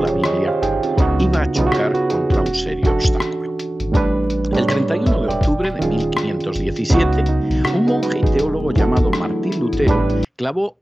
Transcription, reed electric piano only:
Already playing: D#3 C#4 F4 G4 G#4 C5
0.10 C#5
0.25 G#4 C#5 D#5
0.47 G4 C5 F5
0.62 D#4 G#4 G5
0.83 C4 F4
0.97 C#3 B3 D#4
1.02 F#4
1.55 C#3 B3 D#4
1.60 F4
1.67 F#4
1.74 G#4 C#5
1.94 F#4 B4
2.10 D#4 G#4
2.32 C#4 F#4
2.83 E3 D4 F#4
2.87 A4
3.92 A2 G3 D4
3.96 B4
4.51 A2 G3 D4
4.56 C#5
4.69 G4 C#5
4.91 A4 D5
5.07 B4 E5
5.28 D5 G5
5.79 D#3 C#4 F4
5.84 G#4
6.90 C#3 B3 D#4
6.94 F#4
7.29 G#3 D#4
7.65 C#4 F#4
7.87 D#4 G#4
8.03 F#4 B4
8.23 D#4 G#4
8.76 E3 D4 F#4
8.81 A4
9.86 A2 G3 D4
9.91 B4

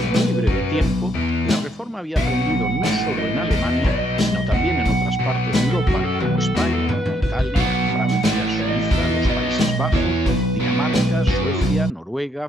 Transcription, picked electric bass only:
Already playing: B1
0.15 B1
0.47 F#2
0.81 B1
1.15 E2
2.16 B1
2.50 B1
2.84 A1
3.51 E2
3.85 B1
4.18 B1
4.52 E2
4.86 B1
5.19 B1
5.53 B1
5.87 F#2
6.20 B1
6.55 E2
7.56 B1
7.89 B1
8.24 A1
8.91 E2
9.25 B1
9.60 B1
9.93 E2
10.26 B1
10.60 B1
10.94 B1
11.28 F#2
11.62 B1

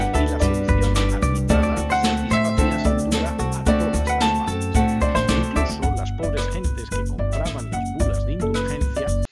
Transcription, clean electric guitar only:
0.15 A4
0.69 B4
0.96 D5
1.23 D5
1.63 D5
1.90 C5
2.31 C5
2.85 A4
3.40 F#4
3.67 F#4
4.07 B4
4.48 A4
5.02 C5
5.29 D5
5.56 D5

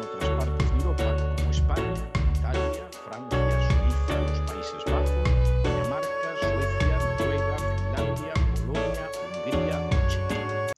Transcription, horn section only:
Already playing: C#4 D4 F#4
2.93 B3 D4 G#4
6.03 F#3 E4 A4
9.13 C#3 D3 F#4

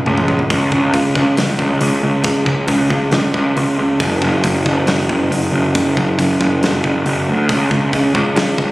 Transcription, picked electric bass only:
0.07 C#2
0.51 C#2
0.72 C#2
0.94 C#2
1.16 C#2
1.38 C#2
1.60 C#2
1.81 C#2
2.03 C#2
2.24 C#2
2.46 C#2
2.68 C#2
2.90 C#2
3.12 C#2
3.34 C#2
3.57 C#2
3.79 C#2
4.00 F#1
4.21 F#1
4.44 F#1
4.66 F#1
4.86 F#1
5.10 F#1
5.30 F#1
5.52 F#1
5.75 F#1
5.97 F#1
6.19 F#1
6.41 F#1
6.63 F#1
6.84 F#1
7.06 F#1
7.28 D2
7.49 C#2
7.71 C#2
7.93 C#2
8.14 C#2
8.35 C#2
8.59 C#2

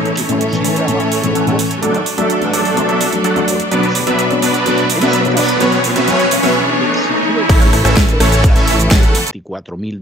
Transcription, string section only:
Already playing: E3 A3 C#4 A4 C#5
1.82 F#3 D4 A4 D5
3.72 B3 D4 B4
5.61 E3 B3 C#4 G#4 C#5
7.49 E3 A3 E4 A4

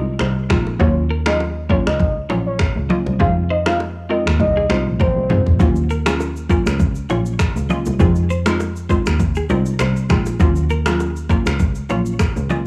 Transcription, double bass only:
Already playing: C2
0.20 C2
0.50 A#1
0.80 D#2
1.86 C#2
2.30 A#1
2.76 C#2
3.06 C2
3.20 F2
4.26 D#2
4.40 C2
4.70 C2
4.86 A#1
5.16 C2
5.46 A#1
5.60 D#2
6.66 C#2
7.10 A#1
7.56 C#2
7.86 C2
8.00 F2
9.06 D#2
9.50 C2
9.80 C2
10.10 A#1
10.40 D#2
11.46 C#2
11.90 A#1
12.36 C#2

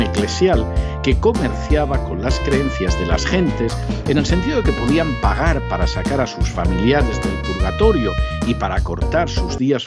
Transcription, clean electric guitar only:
1.53 A3 F4
1.70 G4
1.82 A3 F4
3.12 F3 C#4
3.29 G#3 F4
3.47 B3 G#4
3.70 G#3 F4
3.88 F3 C#4
6.06 F#3 D#4
6.23 G#3 F4
6.42 A#3 F#4
6.53 F3 C#4

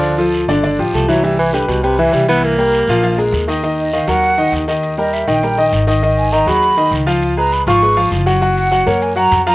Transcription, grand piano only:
Already playing: D3 D4 D5
0.18 F3 F4 A4
0.48 D3 D4 D5
0.63 D3 D4 D5
0.79 F3 F4 G4
1.08 E3 E4 E5
1.24 E3 E4 E5
1.53 G3 G4 B4
1.83 G3 G4 B4
1.99 E3 E4 E5
2.28 E3 E4 E5
2.58 G3 G4 A#4
2.89 F3 F4 F5
3.03 F3 F4 F5
3.18 G#3 G#4 A#4
3.48 D#3 D#4 D#5
3.63 D#3 D#4 D#5
3.93 D#3 D#4 D#5
4.08 F#3 F#4 A#4
4.38 D#3 D#4 D#5
4.68 D#3 D#4 D#5
4.98 G3 G4 A#4
5.27 D#3 D#4 D#5
5.43 G3 G4 A#4
5.58 D#3 D#4 D#5
5.87 D#3 D#4 D#5
6.03 D#3 D#4 D#5
6.32 D#3 D#4 D#5
6.47 F#3 F#4 G#4
6.77 D#3 D#4 D#5
7.06 F3 F4 F5
7.37 G#3 G#4 B4
7.67 F3 F4 F5
7.82 G#3 G#4 B4
7.96 F3 F4 F5
8.26 F#3 F#4 F#5
8.41 F#3 F#4 F#5
8.71 F#3 F#4 F#5
8.86 A#3 A#4 C#5
9.16 F#3 F#4 F#5
9.46 F3 F4 F5

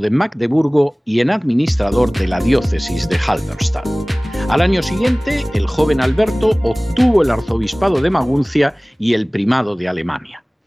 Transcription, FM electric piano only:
1.92 G#3 A#3 C#4 F4 A#4
2.40 G#3 A#3 C#4 F4 C5
3.85 G#3 C4 D#4 G4 A#4
4.33 G#3 C4 D#4 G4 C5
5.79 G#3 A#3 C#4 F4 A#4
6.27 G#3 A#3 C#4 F4 C5
7.72 G3 A#3 C4 D#4 A#4
8.21 G3 A#3 C4 D#4 C5
8.84 G3 A#3 C4 D#4 C5

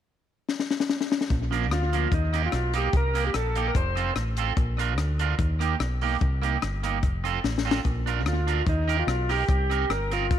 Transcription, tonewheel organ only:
1.72 F4
2.14 D#4
2.46 F4
2.78 G4
2.97 A#4
3.27 G4
3.36 A4
3.68 A#4
3.76 C5
8.28 F4
8.69 D#4
8.99 F4
9.31 G4
9.90 A#4
10.13 F4

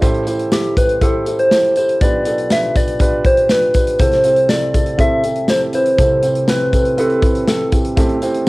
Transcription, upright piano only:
0.01 A1 A2 E4 G4 A4 C5
0.27 E4 G4 A4 C5
0.52 E4 G4 A4 C5
0.78 E4 G4 A4 C5
1.01 E4 G4 A4 C5
1.27 E4 G4 A4 C5
1.52 E4 G4 A4 C5
1.77 E4 G4 A4 C5
2.02 B1 B2 D4 F4 G4 B4
2.25 D4 F4 G4 A4
2.50 D4 F4 G4 B4
2.75 D4 F4 G4 B4
2.99 D4 F4 G4 B4
3.25 D4 F4 G4
3.49 D4 F4 G4 B4
3.75 D4 F4 G4 B4
4.00 C2 C3 C4 E4 G4 A4
4.24 C4 E4 G4 C5
4.49 C4 E4 G4 A4
4.74 C4 E4 G4 A4
4.98 C4 E4 G4 A4
5.24 C4 E4 G4 A4
5.49 C4 E4 G4 A4
5.74 C4 E4 G4 B4
5.98 C2 C3 C4 E4 G4 A4
6.23 C4 E4 G4 C5
6.48 C4 E4 G4 B4
6.72 C4 E4 G4 A4
6.98 C4 E4 G4 B4
7.22 C4 E4 G4
7.47 C4 E4 G4 A4
7.72 C4 E4 G4 A4
7.97 A1 A2 C4 E4 G4 A4
8.22 C4 E4 G4 C5

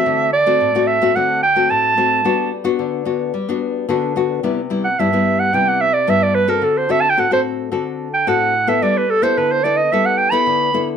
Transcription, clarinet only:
Already playing: E5
0.33 D5
0.87 E5
1.16 F#5
1.43 G5
1.70 A5
4.84 F#5
4.99 E5
5.39 F#5
5.54 G5
5.68 F#5
5.81 E5
5.94 D5
6.10 E5
6.23 D5
6.35 B4
6.49 A#4
6.64 A4
6.77 C5
6.91 E5
7.01 A5
7.10 G5
7.19 F#5
7.33 C5
8.14 G5
8.28 F#5
8.69 E5
8.82 D5
8.98 B4
9.10 A4
9.23 C5
9.38 B4
9.52 C5
9.64 D5
9.77 D#5
9.92 E5
10.06 F#5
10.17 G5
10.31 B5

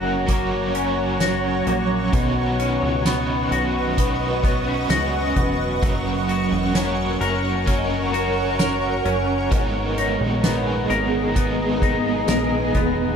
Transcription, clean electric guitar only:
Already playing: F#3 A#3 C#4 F#4 A#4
0.29 A#3
0.75 C#4
1.21 F#4
1.67 A#3
2.14 B2
2.60 C#4
3.06 B3
3.52 F#4
3.98 B3
4.44 B3
4.67 C#4
4.90 F#4
5.36 B3
5.83 F#3
6.29 F#4
6.75 C#4
7.21 A#4
7.67 C#4
8.13 F#4
8.59 A#4
9.05 C#4
9.52 G#2
9.98 D#4
10.44 B3
10.90 A#4
11.36 B3
11.82 D#4
12.29 A#4
12.75 B3

